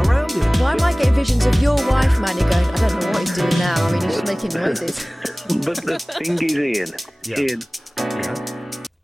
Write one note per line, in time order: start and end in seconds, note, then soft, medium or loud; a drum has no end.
0.04 0.14 A1 loud
0.04 0.38 G3 medium
0.04 0.39 B3 medium
0.04 0.39 D4 medium
0.04 0.39 E4 medium
0.04 kick loud
0.04 closed hi-hat medium
0.04 shaker soft
0.29 open hi-hat loud
0.29 shaker medium
0.41 0.51 A1 medium
0.41 0.75 G3 medium
0.41 0.76 B3 medium
0.41 0.76 D4 medium
0.41 0.76 E4 medium
0.41 shaker soft
0.54 kick loud
0.54 snare loud
0.54 closed hi-hat medium
0.54 shaker soft
0.77 1.00 G3 medium
0.77 1.00 B3 medium
0.77 1.00 D4 medium
0.77 1.01 E4 medium
0.77 kick medium
0.77 open hi-hat loud
0.77 shaker medium
0.91 closed hi-hat medium
0.91 shaker soft
1.02 1.18 G3 medium
1.02 1.18 B3 medium
1.02 1.18 D4 medium
1.02 1.18 E4 medium
1.02 kick loud
1.02 closed hi-hat medium
1.02 shaker soft
1.28 1.60 A1 loud
1.28 open hi-hat medium
1.28 shaker medium
1.40 1.55 G3 medium
1.40 1.55 B3 medium
1.40 1.55 D4 medium
1.40 1.55 F#4 medium
1.40 closed hi-hat medium
1.40 shaker soft
1.53 kick loud
1.53 snare loud
1.53 closed hi-hat medium
1.53 shaker soft
1.65 1.74 A1 loud
1.65 shaker soft
1.77 1.99 G3 medium
1.77 2.00 B3 medium
1.77 2.00 D4 medium
1.77 2.00 E4 medium
1.77 open hi-hat loud
1.77 shaker medium
1.90 1.99 G1 loud
1.90 shaker soft
2.02 2.12 A1 medium
2.02 2.37 G3 medium
2.02 2.37 B3 medium
2.02 2.37 D4 medium
2.02 2.37 E4 medium
2.02 kick loud
2.02 closed hi-hat medium
2.02 shaker soft
2.15 closed hi-hat soft
2.15 shaker soft
2.27 open hi-hat loud
2.27 shaker medium
2.39 2.49 A1 medium
2.39 2.74 G3 medium
2.39 2.74 B3 medium
2.39 2.74 D4 medium
2.39 2.74 E4 medium
2.39 closed hi-hat soft
2.39 shaker soft
2.52 kick loud
2.52 snare loud
2.52 closed hi-hat medium
2.52 shaker soft
2.64 closed hi-hat soft
2.77 2.99 G3 medium
2.77 2.99 B3 medium
2.77 2.99 D4 medium
2.77 2.99 E4 medium
2.77 kick medium
2.77 open hi-hat loud
2.77 shaker medium
2.89 closed hi-hat medium
2.89 shaker soft
3.01 3.16 G3 medium
3.01 3.17 B3 medium
3.01 3.17 D4 medium
3.01 3.17 E4 medium
3.01 closed hi-hat medium
3.01 high tom medium
3.01 shaker soft
3.14 snare soft
3.14 open hi-hat medium
3.14 high tom medium
3.14 shaker soft
3.26 open hi-hat loud
3.26 high tom medium
3.26 shaker medium
3.38 3.54 G3 medium
3.38 3.54 B3 medium
3.38 3.54 D4 medium
3.38 3.54 F#4 medium
3.38 closed hi-hat medium
3.38 mid tom medium
3.38 shaker soft
3.51 snare loud
3.51 closed hi-hat medium
3.51 mid tom medium
3.51 shaker soft
3.64 closed hi-hat soft
3.64 mid tom medium
3.64 shaker soft
3.76 3.98 G3 medium
3.76 3.98 B3 medium
3.76 3.98 D4 medium
3.76 3.98 E4 medium
3.76 mid tom loud
3.76 open hi-hat loud
3.76 shaker medium
3.89 closed hi-hat soft
3.89 mid tom medium
3.89 shaker soft
4.00 7.95 B2 medium
4.00 7.95 A3 medium
4.00 7.95 C#4 medium
4.00 7.95 D4 medium
4.00 7.95 F#4 medium
4.00 closed hi-hat medium
4.00 shaker soft
4.13 closed hi-hat soft
4.26 shaker medium
4.39 shaker soft
4.50 closed hi-hat medium
4.50 shaker soft
4.76 shaker medium
4.88 closed hi-hat soft
4.88 shaker soft
5.00 closed hi-hat medium
5.00 shaker soft
5.26 shaker medium
5.37 closed hi-hat soft
5.37 shaker soft
5.50 closed hi-hat medium
5.50 shaker soft
5.62 closed hi-hat soft
5.62 shaker soft
5.75 shaker medium
5.88 shaker soft
5.99 closed hi-hat medium
5.99 shaker soft
6.12 closed hi-hat soft
6.25 shaker medium
6.37 shaker soft
6.49 closed hi-hat medium
6.49 shaker soft
6.74 shaker medium
6.86 closed hi-hat soft
6.86 shaker soft
6.99 closed hi-hat medium
6.99 shaker soft
7.24 shaker medium
7.36 closed hi-hat soft
7.36 shaker soft
7.48 closed hi-hat medium
7.48 shaker soft
7.61 closed hi-hat soft
7.61 shaker soft
7.74 shaker medium
7.86 shaker soft
7.97 8.87 B2 medium
7.97 8.87 A3 medium
7.97 8.87 C#4 medium
7.97 8.87 D4 medium
7.97 8.87 F#4 medium
7.97 closed hi-hat medium
7.97 shaker soft
8.11 closed hi-hat soft
8.23 shaker medium
8.35 shaker soft
8.47 closed hi-hat medium
8.47 shaker soft
8.72 shaker medium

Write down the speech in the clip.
around him. Why am I getting visions of your wife, Manny, going, I don't know what he's doing now. I mean, he's just making noises. but the thing is, Iain, Yeah. Iain, Yeah.